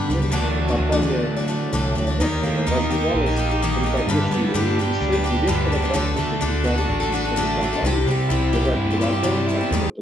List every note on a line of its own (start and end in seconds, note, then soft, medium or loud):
0.00 0.30 G2 medium
0.00 0.29 D3 medium
0.00 0.31 G3 medium
0.00 0.31 B3 loud
0.00 0.32 D4 medium
0.00 0.32 G4 medium
0.09 0.30 C#2 medium
0.09 0.21 G3 medium
0.09 0.22 D4 medium
0.09 0.22 G4 medium
0.09 0.21 B4 medium
0.22 0.32 G3 soft
0.22 0.32 D4 soft
0.22 0.33 G4 medium
0.22 0.33 B4 medium
0.32 0.74 D2 loud
0.32 0.67 D3 medium
0.32 0.67 E3 loud
0.32 2.18 F#3 medium
0.32 0.68 A3 loud
0.32 0.68 D4 medium
0.32 0.68 F#4 loud
0.32 0.67 D5 loud
0.68 0.92 A3 soft
0.68 0.92 D4 soft
0.68 0.91 F#4 medium
0.68 0.91 D5 medium
0.79 1.00 D2 loud
0.92 1.04 D3 medium
0.92 1.04 E3 medium
0.92 1.01 A3 medium
0.92 1.02 D4 medium
0.92 1.02 F#4 medium
0.92 1.03 D5 medium
1.02 1.66 D3 medium
1.02 1.37 A3 medium
1.02 1.38 D4 medium
1.02 1.36 F#4 medium
1.02 1.35 D5 medium
1.37 1.47 A3 medium
1.37 1.47 D4 medium
1.37 1.48 F#4 medium
1.37 1.49 D5 medium
1.48 1.72 A3 medium
1.48 1.73 D4 medium
1.48 1.73 F#4 medium
1.48 1.73 D5 medium
1.73 1.94 C2 medium
1.73 1.96 D3 medium
1.73 1.97 E3 medium
1.73 1.94 A3 medium
1.73 1.95 D4 medium
1.73 1.96 F#4 medium
1.73 1.97 D5 loud
1.95 2.18 D2 medium
1.95 2.08 A3 medium
1.95 2.08 D4 medium
1.95 2.07 F#4 medium
1.95 2.06 D5 medium
2.07 2.20 A3 soft
2.07 2.20 D4 medium
2.07 2.20 F#4 medium
2.07 2.19 D5 medium
2.19 2.41 D#2 medium
2.19 2.43 D#3 medium
2.19 2.42 A#3 medium
2.19 2.43 D#4 medium
2.19 2.44 G4 loud
2.19 2.44 A#4 loud
2.43 2.64 D#3 medium
2.43 2.66 A#3 medium
2.43 2.66 D#4 medium
2.43 2.67 G4 medium
2.43 2.67 A#4 medium
2.67 3.09 D#2 medium
2.67 2.90 D#3 medium
2.67 2.89 A#3 medium
2.67 2.90 D#4 medium
2.67 2.91 G4 medium
2.67 2.91 A#4 medium
2.91 3.26 A#3 medium
2.91 3.26 D#4 medium
2.91 3.26 G4 medium
2.91 3.25 A#4 medium
3.13 3.98 A#1 loud
3.13 3.83 D#4 medium
3.26 3.36 D#4 medium
3.26 3.37 G4 medium
3.26 3.37 A#4 medium
3.36 3.48 A#3 medium
3.36 3.49 D#4 medium
3.36 3.49 G4 medium
3.36 3.48 A#4 medium
3.49 3.62 D#4 soft
3.49 3.62 G4 soft
3.49 3.61 A#4 medium
3.62 3.85 D#3 medium
3.62 3.82 A#3 medium
3.62 3.85 D#4 medium
3.62 3.85 G4 loud
3.62 3.86 A#4 medium
3.84 3.95 A#3 medium
3.84 3.97 D#4 medium
3.84 3.96 G4 medium
3.84 3.96 A#4 medium
3.97 4.09 D#4 soft
3.97 4.08 G4 medium
3.97 4.08 A#4 medium
4.07 4.28 G2 loud
4.07 4.31 G2 medium
4.07 4.31 D3 medium
4.07 4.30 G3 medium
4.07 4.31 D4 loud
4.07 4.32 G4 medium
4.07 4.32 B4 loud
4.31 4.52 G3 medium
4.31 4.54 G3 medium
4.31 5.46 B3 medium
4.31 4.54 D4 medium
4.31 4.54 G4 medium
4.31 4.55 B4 medium
4.54 4.78 G2 medium
4.54 4.96 G2 medium
4.54 4.78 D3 medium
4.54 4.78 G3 medium
4.54 4.78 D4 medium
4.54 4.78 G4 loud
4.54 4.79 B4 medium
4.77 5.14 G3 medium
4.77 5.13 D4 medium
4.77 5.23 G4 medium
4.81 5.12 G4 medium
4.81 5.11 B4 medium
5.00 5.85 D2 medium
5.00 5.69 D4 medium
5.12 5.23 G3 medium
5.12 5.24 D4 medium
5.12 5.25 G4 medium
5.12 5.24 B4 medium
5.24 5.47 G3 medium
5.24 5.48 D4 medium
5.24 5.48 G4 medium
5.24 5.48 B4 medium
5.47 5.71 G2 medium
5.47 5.71 D3 medium
5.47 5.71 G3 medium
5.47 5.95 B3 medium
5.47 5.71 D4 medium
5.47 5.72 G4 loud
5.47 5.72 B4 medium
5.72 5.84 G3 medium
5.72 5.84 D4 medium
5.72 5.82 G4 medium
5.72 5.81 B4 medium
5.82 5.94 G3 soft
5.82 5.94 D4 medium
5.82 5.95 G4 medium
5.82 5.95 B4 medium
5.94 6.16 D2 medium
5.94 6.18 D3 medium
5.94 6.15 A3 loud
5.94 6.16 D4 loud
5.94 6.17 F#4 medium
5.94 6.18 A4 loud
6.17 6.40 D3 medium
6.17 6.40 A3 medium
6.17 6.41 D4 medium
6.17 6.41 F#4 medium
6.17 6.42 A4 medium
6.41 6.84 D2 loud
6.41 6.65 D3 medium
6.41 6.63 A3 medium
6.41 6.64 D4 medium
6.41 6.65 F#4 loud
6.41 6.66 A4 medium
6.64 6.77 A3 medium
6.64 6.77 D4 medium
6.64 6.77 F#4 medium
6.64 6.76 A4 medium
6.78 7.02 D4 soft
6.78 7.01 F#4 soft
6.78 6.99 A4 medium
6.88 7.73 A1 loud
6.88 7.57 D4 medium
7.00 7.12 D4 medium
7.00 7.13 F#4 medium
7.00 7.12 A4 medium
7.12 7.24 A3 medium
7.12 7.25 D4 medium
7.12 7.25 F#4 medium
7.12 7.24 A4 medium
7.26 7.36 D4 soft
7.26 7.37 F#4 medium
7.26 7.37 A4 medium
7.36 7.60 D3 medium
7.36 7.60 A3 loud
7.36 7.60 D4 loud
7.36 7.61 F#4 medium
7.36 7.61 A4 medium
7.58 7.72 A3 medium
7.58 7.82 D4 medium
7.63 7.73 D4 medium
7.63 7.73 F#4 medium
7.63 7.72 A4 medium
7.73 7.85 D4 medium
7.73 7.84 F#4 medium
7.73 7.84 A4 medium
7.82 8.04 C2 medium
7.82 8.07 C3 medium
7.82 8.06 G3 medium
7.82 8.07 C4 medium
7.86 8.08 E4 medium
7.86 8.08 G4 loud
8.06 8.28 C3 medium
8.06 8.29 G3 medium
8.06 8.30 C4 medium
8.06 8.30 E4 medium
8.11 8.30 G4 medium
8.29 8.72 C2 medium
8.29 8.54 C3 medium
8.29 8.52 G3 medium
8.29 8.52 C4 medium
8.29 8.54 E4 medium
8.29 8.54 G4 medium
8.53 8.65 G3 medium
8.53 8.65 C4 medium
8.53 8.66 E4 medium
8.53 8.64 G4 medium
8.65 8.90 C4 soft
8.65 8.90 E4 medium
8.65 8.89 G4 medium
8.76 9.61 G2 loud
8.76 9.46 E4 medium
8.91 9.00 C4 soft
8.91 9.01 E4 medium
8.91 9.01 G4 medium
8.99 9.13 G3 medium
8.99 9.13 C4 medium
8.99 9.13 E4 medium
8.99 9.90 G4 medium
9.04 9.11 G4 medium
9.13 9.23 C4 soft
9.13 9.23 E4 medium
9.13 9.24 G4 medium
9.23 9.47 C3 medium
9.23 9.47 G3 medium
9.23 9.47 C4 medium
9.23 9.48 E4 medium
9.23 9.48 G4 medium
9.49 9.60 G3 medium
9.49 9.60 C4 medium
9.49 9.61 E4 medium
9.49 9.60 G4 medium
9.61 9.73 C4 soft
9.61 9.73 E4 medium
9.61 9.72 G4 medium
9.71 9.90 D#2 medium
9.71 9.90 D#3 medium
9.71 9.90 G3 medium
9.71 9.90 A#3 medium
9.71 9.90 D#4 medium
9.71 9.90 G4 medium